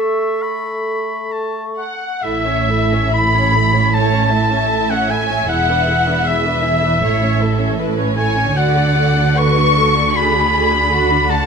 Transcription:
0.00 1.84 A3 soft
0.00 1.75 A4 soft
0.00 0.44 E5 soft
0.00 1.84 C#6 soft
0.42 1.34 B5 soft
1.32 1.64 A5 soft
1.78 2.24 F#5 soft
1.78 2.21 F#5 soft
2.22 5.45 A1 soft
2.22 5.45 A2 soft
2.22 2.45 E4 soft
2.22 2.45 A4 soft
2.22 3.14 E5 soft
2.22 3.13 E5 medium
2.45 2.69 C#4 soft
2.45 2.69 C#5 soft
2.68 2.92 E4 soft
2.68 2.92 A4 soft
2.92 3.14 C#4 soft
2.92 3.14 C#5 soft
3.13 3.34 E4 soft
3.13 3.34 A4 soft
3.13 3.94 B5 medium
3.13 3.96 B5 medium
3.35 3.55 C#4 soft
3.35 3.55 C#5 soft
3.54 3.75 E4 soft
3.54 3.75 A4 soft
3.74 3.94 C#4 soft
3.74 3.94 C#5 soft
3.94 4.12 E4 soft
3.94 4.12 A4 soft
3.94 4.30 C#5 soft
3.94 4.89 A5 soft
3.94 4.92 A5 medium
4.13 4.33 C#4 soft
4.13 4.33 C#5 soft
4.31 4.52 E4 soft
4.31 4.52 A4 soft
4.31 6.99 E5 soft
4.51 4.71 C#4 soft
4.51 4.71 C#5 soft
4.70 4.89 E4 soft
4.70 4.89 A4 soft
4.89 5.10 C#4 soft
4.89 5.10 C#5 soft
4.89 5.12 F#5 soft
4.89 5.11 F#5 soft
5.10 5.30 E4 soft
5.10 5.30 A4 soft
5.10 5.49 G#5 soft
5.10 5.48 G#5 medium
5.29 5.49 C#4 soft
5.29 5.49 C#5 soft
5.49 7.00 E1 soft
5.49 7.00 E2 soft
5.49 5.67 E4 soft
5.49 5.67 G#4 soft
5.49 6.29 F#5 medium
5.49 6.25 F#5 medium
5.68 5.88 D4 soft
5.68 5.88 B4 soft
5.87 6.07 E4 soft
5.87 6.07 G#4 soft
6.06 6.26 D4 soft
6.06 6.26 B4 soft
6.25 6.44 E4 soft
6.25 6.44 G#4 soft
6.25 7.79 E5 soft
6.25 7.79 E5 medium
6.45 6.64 D4 soft
6.45 6.64 B4 soft
6.63 6.83 E4 soft
6.63 6.83 G#4 soft
6.83 7.02 D4 soft
6.83 7.02 B4 soft
7.01 8.55 A1 soft
7.01 8.55 A2 soft
7.01 7.20 E4 soft
7.01 7.20 A4 soft
7.01 7.41 C#5 soft
7.21 7.40 C#4 soft
7.21 7.40 C#5 soft
7.40 7.59 E4 soft
7.40 7.59 A4 soft
7.40 7.79 A4 soft
7.58 7.78 C#4 soft
7.58 7.78 C#5 soft
7.78 7.96 E4 soft
7.78 7.96 A4 soft
7.78 8.17 B4 soft
7.97 8.16 C#4 soft
7.97 8.16 C#5 soft
8.16 8.36 E4 soft
8.16 8.36 A4 soft
8.16 8.56 C#5 soft
8.16 8.53 G#5 soft
8.16 8.58 G#5 medium
8.36 8.55 C#4 soft
8.36 8.55 C#5 soft
8.55 11.46 D2 soft
8.55 11.46 D3 soft
8.55 8.73 F#4 soft
8.55 8.73 A4 soft
8.55 9.39 D5 medium
8.55 9.38 F#5 soft
8.55 9.39 F#5 medium
8.75 8.96 D4 soft
8.75 8.94 F#4 soft
8.95 9.15 F#4 soft
8.95 9.17 A4 soft
9.16 9.37 D4 soft
9.16 9.36 F#4 soft
9.37 9.56 F#4 soft
9.37 9.56 A4 soft
9.37 9.77 B4 medium
9.37 10.15 C#6 medium
9.37 10.18 C#6 medium
9.57 9.77 D4 soft
9.57 9.75 F#4 soft
9.76 9.95 F#4 soft
9.76 9.96 A4 soft
9.76 10.16 A4 soft
9.96 10.15 D4 soft
9.96 10.13 F#4 soft
10.15 10.32 F#4 soft
10.15 10.90 G#4 medium
10.15 10.33 A4 soft
10.15 11.30 B5 medium
10.15 11.31 B5 medium
10.33 10.53 D4 soft
10.33 10.52 F#4 soft
10.53 10.71 F#4 soft
10.53 10.72 A4 soft
10.72 10.91 D4 soft
10.72 10.90 F#4 soft
10.91 11.09 F#4 soft
10.91 11.31 F#4 soft
10.91 11.09 A4 soft
11.10 11.30 D4 soft
11.10 11.28 F#4 soft
11.30 11.46 F#4 soft
11.30 11.46 A4 soft
11.30 11.46 F#5 medium
11.30 11.46 A5 medium

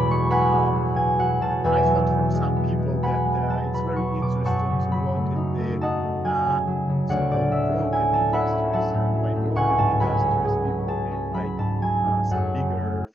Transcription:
0.00 1.63 E2 medium
0.00 0.94 B2 medium
0.00 0.72 F#3 medium
0.00 0.29 B3 medium
0.00 0.78 E5 medium
0.00 0.30 F#5 medium
0.00 0.30 G#5 medium
0.00 0.24 B5 loud
0.10 0.50 G#3 medium
0.10 0.46 C#6 loud
0.30 2.55 B3 medium
0.30 1.18 F#5 medium
0.30 0.95 G#5 medium
0.30 3.02 B5 loud
0.51 2.33 G#3 medium
0.73 1.18 F#3 medium
0.95 1.40 B2 medium
0.95 1.34 G#5 medium
1.18 1.87 F#3 medium
1.18 3.03 F#5 medium
1.41 2.10 B2 medium
1.41 1.80 A5 loud
1.64 4.50 E2 medium
1.64 4.51 B4 medium
1.64 4.51 E5 medium
1.64 3.02 G#5 loud
1.88 3.48 F#3 medium
2.11 3.72 B2 medium
2.34 2.78 G#3 medium
2.56 3.02 B3 soft
2.79 3.24 G#3 medium
3.03 4.50 B3 medium
3.03 4.45 F#5 medium
3.03 4.50 G#5 medium
3.03 3.73 B5 medium
3.25 4.49 G#3 soft
3.49 3.96 F#3 soft
3.49 4.45 A5 medium
3.74 4.20 B2 soft
3.74 4.15 B5 medium
3.96 4.91 F#3 soft
3.96 4.38 C#6 medium
4.21 4.49 B2 soft
4.21 4.63 D6 medium
4.44 7.13 F#2 medium
4.44 5.82 F#5 medium
4.44 5.80 A5 medium
4.44 8.35 C#6 medium
4.70 6.45 C#3 soft
4.91 6.24 F#3 soft
4.91 6.42 B5 medium
5.15 5.57 A3 medium
5.36 5.81 D#4 soft
5.58 6.02 A3 medium
5.81 7.14 D#4 medium
5.81 7.14 D#5 medium
5.81 7.08 F#5 medium
5.81 8.12 A5 medium
6.03 9.59 A3 soft
6.24 6.66 F#3 soft
6.24 7.67 G#5 medium
6.46 6.88 C#3 soft
6.67 7.50 F#3 soft
6.89 7.14 C#3 soft
7.09 9.59 D2 medium
7.09 11.01 C#5 medium
7.09 7.30 D5 medium
7.09 8.32 F#5 medium
7.31 8.92 A2 soft
7.31 7.66 D5 medium
7.51 8.72 F#3 soft
7.51 8.33 E5 medium
7.72 8.11 C#4 medium
7.92 8.32 E4 medium
7.92 8.26 G#5 medium
8.12 8.51 C#4 medium
8.12 8.47 A5 medium
8.32 9.60 E4 medium
8.32 8.73 E5 medium
8.32 8.73 F#5 medium
8.32 9.02 B5 loud
8.53 10.20 C#4 medium
8.73 9.13 F#3 soft
8.73 9.61 E5 medium
8.73 9.55 F#5 medium
8.73 9.60 A5 medium
8.93 9.34 A2 medium
9.14 9.99 F#3 medium
9.36 9.60 A2 medium
9.55 12.35 C#2 medium
9.55 10.00 F#5 medium
9.55 10.00 G#5 medium
9.55 13.05 C#6 loud
9.77 11.57 G#2 medium
9.77 10.15 A5 medium
10.00 11.33 F#3 medium
10.00 12.30 F#5 medium
10.00 11.81 G#5 medium
10.00 11.33 B5 medium
10.21 10.64 C#4 medium
10.44 10.87 G#4 medium
10.66 11.10 C#4 medium
10.88 13.05 G#4 medium
10.88 11.58 A5 medium
11.11 13.02 C#4 medium
11.33 11.81 F#3 soft
11.33 11.75 B5 medium
11.58 12.04 G#2 soft
11.58 12.00 A5 medium
11.82 13.05 F#3 soft
11.82 13.05 G#5 medium
12.06 12.35 G#2 soft
12.31 13.05 F#2 medium
12.31 13.05 A4 soft
12.31 13.05 C#5 medium
12.31 13.05 F#5 medium
12.56 13.05 C#3 soft
12.80 13.05 A3 soft

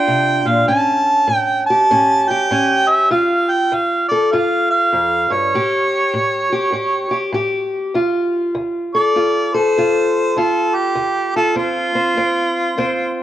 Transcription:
0.00 0.66 D4 medium
0.00 0.67 F4 medium
0.00 0.49 G5 loud
0.07 0.45 C3 medium
0.46 0.68 A#2 medium
0.46 0.68 F5 medium
0.68 1.25 A2 medium
0.68 1.89 C#4 medium
0.68 1.36 A5 loud
1.28 1.85 A2 medium
1.36 1.63 G5 loud
1.66 2.29 G4 medium
1.66 2.31 A5 loud
1.91 2.47 A2 medium
1.91 2.51 C#4 medium
2.29 3.10 G4 medium
2.29 2.90 G5 medium
2.51 3.07 A2 medium
2.51 3.09 C#4 medium
2.89 3.11 E5 medium
3.11 3.67 D2 medium
3.11 4.30 F4 medium
3.11 3.52 F5 medium
3.50 3.76 G5 medium
3.72 4.28 D2 medium
3.72 4.08 F5 medium
4.08 4.36 A4 medium
4.08 4.33 D5 medium
4.31 4.89 G2 medium
4.31 5.51 F4 medium
4.31 4.70 F5 medium
4.70 5.34 F5 medium
4.93 5.30 F2 medium
5.30 5.53 G2 medium
5.30 7.36 C#5 medium
5.55 6.10 A2 medium
5.55 6.51 G4 medium
6.14 6.70 A2 medium
6.53 6.72 G4 medium
6.73 7.30 A2 medium
6.73 7.10 G4 medium
7.11 7.33 G4 medium
7.33 7.90 A2 medium
7.33 7.93 G4 medium
7.95 8.51 D2 medium
7.95 9.16 F4 medium
8.55 9.11 D2 medium
8.95 9.54 A4 medium
8.95 9.56 D5 medium
9.16 9.72 D2 medium
9.16 9.78 F4 medium
9.54 13.04 A4 medium
9.54 10.40 C5 medium
9.77 10.33 D2 medium
9.77 10.37 F4 medium
10.36 10.92 D2 medium
10.36 11.36 F4 medium
10.36 10.76 A4 medium
10.75 11.33 G4 medium
10.95 11.52 D2 medium
11.36 13.22 F4 medium
11.36 11.57 A4 medium
11.55 12.12 D2 medium
11.55 11.95 C4 medium
11.55 13.22 F4 loud
11.95 12.17 C4 medium
12.17 12.73 D2 medium
12.17 12.78 C4 medium
12.77 13.22 D2 medium
12.77 13.22 C4 medium

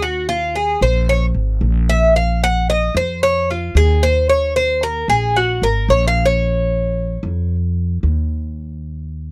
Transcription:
0.00 0.74 D#2 medium
0.00 0.28 F#4 medium
0.29 0.54 F4 medium
0.55 0.81 G#4 medium
0.81 1.31 A#1 medium
0.81 1.08 C5 medium
1.09 1.25 C#5 medium
1.34 1.60 G#1 medium
1.61 2.88 A#1 medium
1.89 2.15 E5 medium
2.16 2.42 F5 medium
2.44 2.69 F#5 medium
2.70 2.95 D#5 medium
2.95 3.71 F2 medium
2.95 3.22 C5 medium
3.23 3.49 C#5 loud
3.51 3.76 F4 medium
3.75 5.02 D#2 medium
3.75 4.02 G#4 medium
4.03 4.29 C5 medium
4.29 4.55 C#5 medium
4.56 4.82 C5 medium
4.83 5.09 A#4 medium
5.08 5.58 A#1 medium
5.08 5.35 G#4 medium
5.36 5.62 F#4 medium
5.62 5.87 G#1 medium
5.62 5.89 A#4 medium
5.88 7.16 A#1 medium
5.88 6.07 C#5 medium
6.08 6.25 F5 medium
6.26 7.55 C#5 medium
7.23 7.99 F2 medium
8.03 9.30 D#2 medium

